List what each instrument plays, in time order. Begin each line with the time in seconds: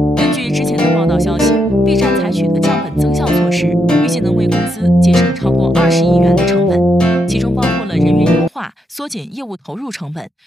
Already playing: tuba D2, euphonium D3
0.17 steel-string acoustic guitar F3 A3 D4
0.43 tuba G1
0.48 euphonium D3
0.78 steel-string acoustic guitar G3 A#3 D4
0.82 euphonium E3
1.06 tuba D2, euphonium F3
1.25 euphonium G3
1.39 steel-string acoustic guitar G3 A#3 D4, euphonium A3
1.67 tuba C2
1.71 euphonium G3
2.01 steel-string acoustic guitar E3 G3 C4
2.19 euphonium F3
2.29 tuba G2
2.35 euphonium E3
2.63 steel-string acoustic guitar E3 G3 C4
2.93 tuba D2
2.97 euphonium D3
3.26 steel-string acoustic guitar F3 A3 D4, euphonium F3
3.57 tuba A1, euphonium F3
3.89 euphonium D3, steel-string acoustic guitar F3 A3 D4
4.06 euphonium E3
4.20 tuba A#1, euphonium F3
4.52 steel-string acoustic guitar F3 A#3 C4
4.81 tuba F2, euphonium F3
5.13 steel-string acoustic guitar F3 A#3 C4
5.42 tuba C2, euphonium C3
5.74 euphonium E3, steel-string acoustic guitar F3 G3 C4
6.04 tuba C2, euphonium F3
6.37 steel-string acoustic guitar E3 G3 C4, euphonium G3
6.66 tuba F2, euphonium F3
7.00 steel-string acoustic guitar F3 A3 C4
7.28 tuba C2
7.62 steel-string acoustic guitar F3 A3 C4
7.91 tuba A#1, euphonium D3
8.26 euphonium E3, steel-string acoustic guitar F3 A#3 D4